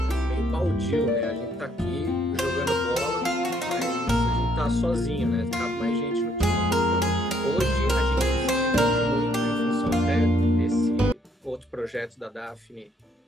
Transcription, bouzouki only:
0.00 0.10 A4 medium
0.10 1.47 G4 medium
2.39 2.63 C5 medium
2.67 2.94 A#4 medium
2.96 3.21 A4 medium
3.25 3.43 F4 medium
3.45 3.52 F#4 medium
3.52 3.61 F4 medium
3.62 3.70 D#4 medium
3.71 3.79 F4 medium
3.82 4.06 A4 medium
4.09 5.78 A#4 medium
5.53 6.44 F4 medium
6.43 6.72 G#4 medium
6.72 6.98 A#4 medium
7.02 7.30 G#4 medium
7.31 7.60 A#4 medium
7.60 7.89 C5 medium
7.90 8.18 A#4 medium
8.21 8.48 G#4 medium
8.49 8.76 C5 medium
8.78 9.29 A#4 medium
9.34 9.85 G4 medium
9.92 10.70 F4 medium

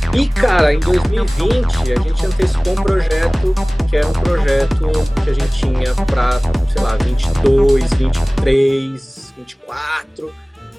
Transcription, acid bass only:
0.02 0.11 E2 loud
0.36 0.43 G3 loud
0.59 0.66 E3 medium
0.82 0.92 E2 loud
0.94 1.03 E2 loud
1.17 1.23 G3 loud
1.40 1.46 E3 medium
1.63 1.72 E2 loud
1.73 1.83 E2 loud
1.96 2.03 G3 loud
2.19 2.26 E3 medium
2.42 2.52 E2 loud
2.54 2.63 E2 loud
2.77 2.83 G3 loud
3.00 3.06 E3 medium
3.23 3.32 E2 loud
3.57 3.63 G3 loud
3.79 3.86 E3 medium
4.02 4.12 E2 loud
4.14 4.23 E2 loud
4.37 4.43 G3 loud
4.60 4.66 E3 medium
4.83 4.92 E2 loud
4.94 5.04 E2 loud
5.17 5.24 G3 loud
5.40 5.46 E3 medium
5.63 5.73 E2 loud
5.75 5.84 E2 loud
5.98 6.04 G3 loud
6.21 6.27 E3 medium
6.44 6.52 E2 loud
6.77 6.84 G3 loud
7.00 7.07 E3 medium
7.23 7.33 E2 loud
7.35 7.44 E2 loud
7.58 7.64 G3 loud
7.81 7.87 E3 medium
8.04 8.13 E2 loud
8.15 8.25 E2 loud
8.37 8.44 G3 loud

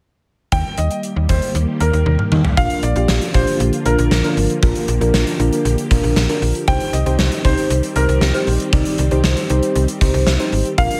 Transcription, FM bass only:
0.52 0.63 D#2 loud
0.78 0.89 D#2 loud
1.16 1.27 D#2 medium
1.29 1.40 D#2 loud
1.55 1.66 D#2 loud
1.80 1.91 D#2 loud
1.93 2.04 D#2 loud
2.06 2.17 D#2 loud
2.32 2.43 D#3 loud
2.57 2.68 A#1 loud
2.83 2.94 A#1 loud
2.96 3.07 A#1 loud
3.09 3.20 A#1 loud
3.35 3.45 A#1 loud
3.60 3.71 A#1 loud
3.86 3.96 A#1 loud
3.98 4.09 A#1 loud
4.11 4.22 A#1 loud
4.37 4.48 G#1 loud
4.63 4.73 A#1 loud
4.88 4.99 A#1 loud
5.01 5.12 A#1 loud
5.14 5.25 A#1 medium
5.39 5.50 A#1 loud
5.65 5.76 A#1 loud
5.91 6.02 A#1 medium
6.04 6.14 A#1 medium
6.16 6.27 A#1 loud
6.42 6.53 A#1 medium
6.68 6.79 C2 loud
6.93 7.04 C2 loud
7.06 7.17 C2 medium
7.19 7.30 C2 loud
7.45 7.56 C2 loud
7.70 7.81 C2 loud
7.96 8.07 C2 loud
8.09 8.20 C2 loud
8.21 8.32 C2 loud
8.47 8.58 A#1 medium
8.73 8.84 C2 loud
8.99 9.09 C2 loud
9.11 9.22 C2 loud
9.24 9.35 C2 loud
9.50 9.61 C2 loud
9.76 9.86 C2 loud
10.01 10.12 C2 loud
10.14 10.25 C2 loud
10.27 10.38 C2 loud
10.52 10.63 G#1 medium
10.78 10.89 A#1 loud

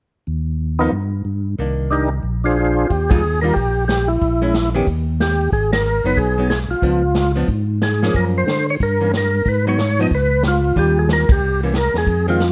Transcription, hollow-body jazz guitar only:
0.81 0.91 F3 soft
0.81 0.92 B3 medium
0.81 0.92 D#4 medium
1.59 2.24 D#3 soft
1.59 2.24 A#3 soft
1.59 2.24 D4 medium
3.10 3.21 D#3 medium
3.10 3.21 G3 medium
3.10 3.21 D4 medium
3.10 3.21 F4 medium
3.42 3.53 D#3 medium
3.42 3.54 G3 medium
3.42 3.54 D4 medium
3.42 3.54 F4 medium
4.42 4.52 G#3 medium
4.42 4.53 C#4 medium
4.42 4.53 E4 medium
4.74 4.85 D#3 medium
4.74 4.85 B3 medium
4.74 4.86 C#4 medium
4.74 4.86 G4 medium
6.05 6.35 F#3 medium
6.05 6.36 B3 medium
6.05 6.36 D#4 medium
6.38 6.49 F#3 medium
6.38 6.49 B3 medium
6.38 6.50 D#4 medium
6.83 7.01 F3 medium
6.83 7.01 B3 medium
6.83 7.02 D4 medium
7.35 7.47 F3 medium
7.35 7.47 B3 medium
7.35 7.47 D4 medium
8.03 8.45 F3 medium
8.03 8.45 A#3 medium
8.03 8.45 C#4 medium
9.00 9.11 E3 soft
9.00 9.12 A#3 soft
9.00 9.12 C#4 medium
9.67 9.77 F#3 medium
9.67 9.77 B3 medium
9.67 9.77 D#4 medium
9.99 10.10 F3 medium
9.99 10.10 B3 medium
9.99 10.10 D#4 medium
10.76 11.25 D#3 medium
10.76 11.25 G3 medium
10.76 11.25 D4 medium
10.76 11.25 F4 medium
11.63 11.73 E3 medium
11.63 11.73 A#3 medium
11.63 11.74 C#4 medium
12.28 12.38 D#3 medium
12.28 12.38 G#3 medium
12.28 12.39 C4 medium

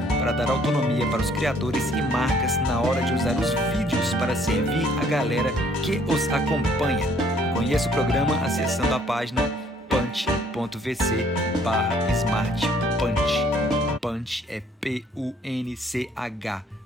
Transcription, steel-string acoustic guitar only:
0.00 0.11 F2 medium
0.00 0.11 D4 soft
0.10 1.17 D3 medium
0.29 0.83 F#4 medium
0.46 1.17 F#3 medium
0.46 1.18 C4 medium
0.64 1.01 D4 medium
0.83 1.18 A2 medium
0.83 1.18 F#4 medium
1.02 1.18 D4 medium
1.20 2.27 G2 medium
1.38 1.92 G4 medium
1.56 2.27 G3 medium
1.56 2.27 A#3 medium
1.74 2.09 D4 medium
1.92 2.26 D3 medium
1.92 2.01 F4 medium
2.01 2.29 G4 medium
2.10 2.27 D4 medium
2.29 3.38 F2 medium
2.47 3.01 G4 medium
2.65 3.36 F3 medium
2.65 3.36 A3 medium
2.84 3.19 C4 medium
3.01 3.36 C3 medium
3.01 3.11 F4 medium
3.11 3.38 G4 soft
3.20 3.38 C4 medium
3.38 4.10 A#2 medium
3.57 4.45 G4 medium
3.74 4.45 A#3 medium
3.74 muted steel-string acoustic guitar stroke medium
3.93 4.11 A2 medium
4.11 4.29 A#2 medium
4.29 4.47 C3 medium
4.49 5.55 D3 medium
4.49 4.83 F#3 medium
4.49 4.84 C4 medium
4.49 5.02 D4 medium
4.49 4.66 F#4 medium
4.68 5.21 F#4 medium
4.84 5.55 F#3 medium
4.84 5.55 C4 medium
5.03 5.39 D4 medium
5.21 5.55 A2 medium
5.21 5.55 F#4 medium
5.40 5.55 D4 medium
5.58 6.64 G2 medium
5.76 6.29 G4 medium
5.92 6.63 G3 medium
5.92 6.63 A#3 medium
6.12 6.45 D4 medium
6.29 6.63 D3 medium
6.29 6.64 G4 medium
6.47 6.63 D4 medium
6.64 7.74 F2 medium
6.82 7.37 G4 medium
7.01 7.72 F3 medium
7.01 7.72 A3 medium
7.19 7.55 C4 medium
7.37 7.72 C3 medium
7.37 7.72 G4 medium
7.56 7.74 C4 medium
7.74 8.47 A#2 medium
7.93 8.46 G4 medium
8.09 8.80 F3 medium
8.09 8.81 A#3 soft
8.29 8.64 D4 medium
8.46 8.83 F2 medium
8.46 8.81 G4 medium
8.65 8.81 D4 medium
8.82 8.89 A3 medium
8.82 8.88 C4 medium
8.82 8.88 D4 medium
9.38 9.44 A3 medium
9.38 9.44 C4 medium
9.38 9.44 D4 medium
9.91 9.97 G3 medium
9.91 9.97 A#3 medium
9.91 9.97 D4 medium
10.28 10.34 G3 medium
10.28 10.34 A#3 medium
10.28 10.34 D4 medium
11.00 12.09 F2 medium
11.00 11.36 A3 medium
11.00 11.19 C4 medium
11.00 11.72 G4 medium
11.20 11.55 C4 medium
11.36 12.06 F3 medium
11.36 12.07 A3 medium
11.56 11.90 C4 medium
11.72 12.06 C3 medium
11.72 12.07 G4 medium
11.92 12.09 C4 medium
12.09 12.81 A#2 medium
12.09 12.44 A#3 medium
12.09 12.27 D4 medium
12.09 12.81 G4 medium
12.28 12.63 D4 medium
12.45 13.15 F3 medium
12.45 13.15 A#3 medium
12.64 13.00 D4 medium
12.82 13.17 F2 medium
12.82 13.15 G4 medium
13.01 13.16 D4 medium
13.17 13.99 D3 medium
13.17 13.34 C4 medium
13.17 13.35 D4 medium
13.17 13.88 F#4 medium
13.35 13.44 C4 medium
13.44 13.71 D4 soft
13.53 13.99 F#3 medium
13.53 muted steel-string acoustic guitar stroke medium
13.72 13.99 D4 medium
13.89 13.99 A2 medium
13.89 13.99 F#4 medium

